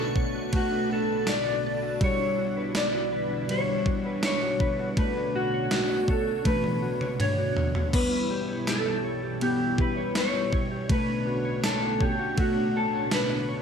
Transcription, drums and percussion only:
0.16 kick medium
0.53 kick medium
0.53 ride medium
1.27 snare loud
1.27 ride medium
1.27 tambourine medium
2.01 kick loud
2.01 ride soft
2.75 snare loud
2.75 ride medium
2.75 tambourine medium
3.49 ride medium
3.86 kick medium
4.23 snare loud
4.23 ride medium
4.23 tambourine medium
4.60 kick medium
4.97 kick loud
4.97 ride soft
5.71 snare loud
5.71 ride medium
5.71 tambourine medium
6.08 kick medium
6.45 kick loud
6.45 high tom medium
6.45 ride medium
6.64 high tom medium
7.01 mid tom medium
7.20 mid tom loud
7.20 ride medium
7.57 floor tom loud
7.75 floor tom medium
7.93 kick loud
7.93 crash medium
7.93 ride medium
8.67 snare loud
8.67 ride medium
8.67 tambourine medium
9.41 ride medium
9.78 kick loud
10.15 snare loud
10.15 ride medium
10.15 tambourine medium
10.53 kick medium
10.90 kick loud
10.90 ride medium
11.64 snare loud
11.64 ride medium
11.64 tambourine medium
12.01 kick medium
12.38 kick medium
12.38 ride medium
13.11 snare loud
13.11 ride medium
13.11 tambourine medium

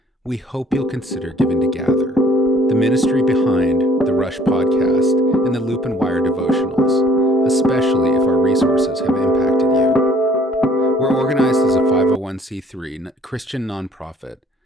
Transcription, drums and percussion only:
0.26 closed hi-hat soft
0.73 closed hi-hat medium
0.83 closed hi-hat medium
1.31 closed hi-hat medium
1.41 closed hi-hat soft
1.88 closed hi-hat medium
1.99 closed hi-hat medium
2.46 closed hi-hat medium
2.56 closed hi-hat medium
3.04 closed hi-hat medium
3.14 closed hi-hat soft
3.61 closed hi-hat medium
3.72 closed hi-hat medium
4.19 closed hi-hat medium
4.29 closed hi-hat soft
4.76 closed hi-hat medium
4.86 closed hi-hat medium
5.34 closed hi-hat medium
5.44 closed hi-hat soft
5.91 closed hi-hat medium
6.02 closed hi-hat medium
6.59 closed hi-hat soft
7.07 closed hi-hat medium
7.18 closed hi-hat soft
7.65 closed hi-hat medium
7.75 closed hi-hat soft
8.22 closed hi-hat medium
8.33 closed hi-hat soft
8.80 closed hi-hat medium
8.85 closed hi-hat soft
9.38 closed hi-hat medium
9.48 closed hi-hat soft
9.95 closed hi-hat medium
10.06 closed hi-hat soft
10.53 closed hi-hat medium
10.64 closed hi-hat soft
11.11 closed hi-hat medium
11.22 closed hi-hat soft
11.69 closed hi-hat medium
11.80 closed hi-hat soft

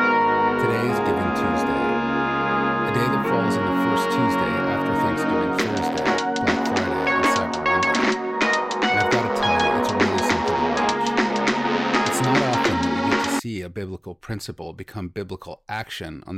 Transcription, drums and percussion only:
5.59 snare soft
5.59 closed hi-hat medium
5.77 closed hi-hat soft
5.98 closed hi-hat soft
6.06 snare soft
6.18 closed hi-hat medium
6.36 closed hi-hat medium
6.48 snare soft
6.65 closed hi-hat soft
6.77 snare medium
6.77 closed hi-hat medium
7.24 snare soft
7.24 closed hi-hat soft
7.36 closed hi-hat medium
7.53 closed hi-hat soft
7.83 closed hi-hat medium
7.95 snare soft
7.95 closed hi-hat medium
7.99 snare soft
8.03 snare soft
8.08 snare soft
8.12 closed hi-hat soft
8.42 snare soft
8.42 closed hi-hat soft
8.53 closed hi-hat medium
8.71 closed hi-hat medium
8.83 snare medium
9.00 closed hi-hat soft
9.12 snare medium
9.12 closed hi-hat medium
9.60 closed hi-hat soft
9.89 closed hi-hat soft
10.01 snare medium
10.18 closed hi-hat medium
10.30 snare medium
10.30 closed hi-hat medium
10.48 closed hi-hat soft
10.77 closed hi-hat soft
10.89 closed hi-hat medium
11.06 closed hi-hat medium
11.18 snare medium
11.36 closed hi-hat soft
11.48 snare medium
11.48 closed hi-hat medium
11.95 snare medium
11.95 closed hi-hat soft
12.06 closed hi-hat medium
12.24 closed hi-hat soft
12.36 snare medium
12.53 closed hi-hat medium
12.65 snare medium
12.65 closed hi-hat medium
12.83 closed hi-hat soft
13.12 snare medium
13.12 closed hi-hat soft
13.24 closed hi-hat medium

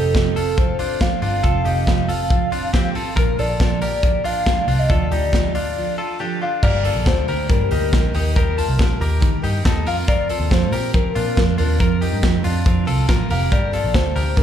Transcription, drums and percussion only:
0.15 kick loud
0.15 snare loud
0.15 closed hi-hat medium
0.37 open hi-hat medium
0.58 kick loud
0.58 closed hi-hat medium
0.79 open hi-hat medium
1.01 kick loud
1.01 snare loud
1.01 closed hi-hat medium
1.22 open hi-hat medium
1.44 kick loud
1.44 closed hi-hat medium
1.65 open hi-hat medium
1.87 kick loud
1.87 snare loud
1.87 closed hi-hat medium
2.09 open hi-hat medium
2.30 kick loud
2.30 closed hi-hat medium
2.52 open hi-hat medium
2.74 kick loud
2.74 snare loud
2.95 open hi-hat medium
3.17 kick loud
3.17 closed hi-hat medium
3.39 open hi-hat medium
3.60 kick loud
3.60 snare loud
3.60 closed hi-hat medium
3.82 open hi-hat medium
4.03 kick loud
4.03 closed hi-hat medium
4.25 open hi-hat medium
4.46 kick loud
4.46 snare loud
4.46 closed hi-hat medium
4.68 open hi-hat medium
4.90 kick loud
4.90 closed hi-hat medium
5.12 open hi-hat medium
5.33 kick loud
5.33 snare loud
5.33 closed hi-hat medium
5.55 open hi-hat medium
6.63 kick loud
6.63 crash medium
6.85 open hi-hat medium
7.06 kick loud
7.06 snare loud
7.06 closed hi-hat medium
7.28 open hi-hat medium
7.50 kick loud
7.50 closed hi-hat medium
7.71 open hi-hat medium
7.93 kick loud
7.93 snare loud
7.93 closed hi-hat medium
8.15 open hi-hat medium
8.36 kick loud
8.36 closed hi-hat medium
8.58 open hi-hat medium
8.79 kick loud
8.79 snare loud
9.01 open hi-hat medium
9.22 kick loud
9.22 closed hi-hat medium
9.44 open hi-hat medium
9.65 kick loud
9.65 snare loud
9.65 closed hi-hat medium
9.87 open hi-hat medium
10.08 kick loud
10.08 closed hi-hat medium
10.29 open hi-hat medium
10.51 kick loud
10.51 snare loud
10.51 closed hi-hat medium
10.73 open hi-hat medium
10.94 kick loud
10.94 closed hi-hat medium
11.16 open hi-hat medium
11.37 kick loud
11.37 snare loud
11.37 closed hi-hat medium
11.58 open hi-hat medium
11.80 kick loud
11.80 closed hi-hat medium
12.02 open hi-hat medium
12.23 kick loud
12.23 snare loud
12.23 closed hi-hat medium
12.44 open hi-hat medium
12.66 kick loud
12.66 closed hi-hat medium
12.87 open hi-hat medium
13.09 kick loud
13.09 snare loud
13.09 closed hi-hat medium
13.30 open hi-hat medium
13.52 kick loud
13.52 closed hi-hat medium
13.73 open hi-hat medium
13.94 kick loud
13.94 snare loud
13.94 closed hi-hat medium
14.16 open hi-hat medium
14.37 kick loud
14.37 closed hi-hat medium

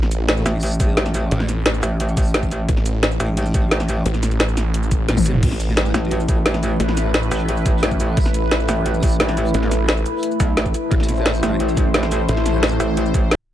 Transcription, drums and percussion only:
0.03 snare soft
0.11 closed hi-hat medium
0.11 shaker medium
0.29 snare loud
0.29 closed hi-hat medium
0.37 shaker soft
0.46 snare medium
0.46 closed hi-hat medium
0.46 shaker medium
0.63 closed hi-hat medium
0.71 shaker soft
0.80 kick loud
0.80 closed hi-hat medium
0.80 shaker medium
0.97 snare loud
0.97 closed hi-hat medium
1.06 snare soft
1.06 shaker soft
1.14 closed hi-hat medium
1.14 shaker medium
1.31 closed hi-hat medium
1.40 snare soft
1.49 snare soft
1.49 closed hi-hat medium
1.49 shaker medium
1.66 snare loud
1.66 closed hi-hat medium
1.74 shaker soft
1.83 closed hi-hat medium
1.83 shaker medium
2.00 closed hi-hat medium
2.09 shaker soft
2.17 kick loud
2.17 closed hi-hat medium
2.17 shaker medium
2.34 snare loud
2.34 closed hi-hat medium
2.43 kick medium
2.43 shaker soft
2.51 closed hi-hat medium
2.51 shaker medium
2.69 kick loud
2.69 closed hi-hat medium
2.77 snare soft
2.86 closed hi-hat medium
2.86 shaker medium
3.03 snare loud
3.03 closed hi-hat loud
3.11 shaker soft
3.20 closed hi-hat medium
3.20 shaker medium
3.37 closed hi-hat loud
3.46 shaker soft
3.54 kick loud
3.54 closed hi-hat medium
3.54 shaker medium
3.71 snare loud
3.71 closed hi-hat loud
3.80 snare soft
3.80 shaker soft
3.89 closed hi-hat medium
3.89 shaker medium
4.06 closed hi-hat loud
4.14 snare soft
4.14 shaker soft
4.23 snare soft
4.23 closed hi-hat medium
4.23 shaker medium
4.31 closed hi-hat soft
4.40 snare loud
4.40 closed hi-hat loud
4.49 shaker soft
4.57 snare medium
4.57 closed hi-hat medium
4.57 shaker medium
4.74 closed hi-hat loud
4.83 shaker soft
4.91 kick loud
4.91 closed hi-hat medium
4.91 shaker medium
5.08 snare medium
5.08 closed hi-hat loud
5.17 kick medium
5.17 high tom medium
5.17 shaker soft
5.26 closed hi-hat medium
5.26 shaker medium
5.34 mid tom medium
5.43 kick loud
5.43 closed hi-hat medium
5.43 crash medium
5.51 snare soft
5.60 closed hi-hat medium
5.60 shaker medium
5.77 snare loud
5.77 closed hi-hat loud
5.86 shaker soft
5.94 snare medium
5.94 closed hi-hat medium
5.94 shaker medium
6.11 closed hi-hat loud
6.20 shaker soft
6.29 kick loud
6.29 closed hi-hat medium
6.29 shaker medium
6.46 snare loud
6.46 closed hi-hat medium
6.54 snare medium
6.54 shaker soft
6.63 closed hi-hat medium
6.63 shaker medium
6.80 closed hi-hat medium
6.89 snare soft
6.97 snare soft
6.97 closed hi-hat medium
6.97 shaker medium
7.14 snare loud
7.14 closed hi-hat loud
7.23 shaker soft
7.31 closed hi-hat medium
7.31 shaker medium
7.49 closed hi-hat loud
7.57 shaker soft
7.66 kick loud
7.66 closed hi-hat medium
7.66 shaker medium
7.83 snare loud
7.83 closed hi-hat medium
7.91 kick medium
7.91 shaker soft
8.00 closed hi-hat medium
8.00 shaker medium
8.17 kick loud
8.17 closed hi-hat medium
8.26 snare soft
8.34 closed hi-hat medium
8.34 shaker medium
8.51 snare loud
8.51 closed hi-hat medium
8.60 shaker soft
8.69 snare medium
8.69 closed hi-hat medium
8.69 shaker medium
8.86 closed hi-hat loud
8.94 shaker soft
9.03 kick loud
9.03 closed hi-hat medium
9.03 shaker medium
9.20 snare loud
9.20 closed hi-hat medium
9.29 snare medium
9.29 shaker soft
9.37 closed hi-hat medium
9.37 shaker medium
9.54 closed hi-hat medium
9.63 snare soft
9.71 snare soft
9.71 closed hi-hat medium
9.71 shaker medium
9.89 snare loud
9.89 closed hi-hat medium
9.97 shaker soft
10.06 closed hi-hat medium
10.06 shaker medium
10.23 closed hi-hat medium
10.31 shaker soft
10.40 kick loud
10.40 closed hi-hat medium
10.40 shaker medium
10.57 snare loud
10.57 closed hi-hat medium
10.66 kick medium
10.66 shaker soft
10.74 closed hi-hat medium
10.74 shaker medium
10.91 kick loud
10.91 closed hi-hat medium
11.00 snare soft
11.09 closed hi-hat medium
11.09 shaker medium
11.26 snare loud
11.26 closed hi-hat medium
11.34 shaker soft
11.43 snare medium
11.43 closed hi-hat medium
11.43 shaker medium
11.60 closed hi-hat medium
11.69 shaker soft
11.77 kick loud
11.77 closed hi-hat medium
11.77 shaker medium
11.94 snare loud
11.94 closed hi-hat medium
12.03 snare soft
12.03 shaker soft
12.11 closed hi-hat medium
12.11 shaker medium
12.29 closed hi-hat medium
12.37 snare soft
12.46 snare soft
12.46 closed hi-hat medium
12.46 shaker medium
12.63 snare loud
12.63 closed hi-hat medium
12.71 shaker soft
12.80 closed hi-hat medium
12.80 shaker medium
12.97 closed hi-hat loud
13.06 shaker soft
13.14 kick loud
13.14 closed hi-hat medium
13.14 shaker medium
13.31 snare loud
13.31 closed hi-hat medium

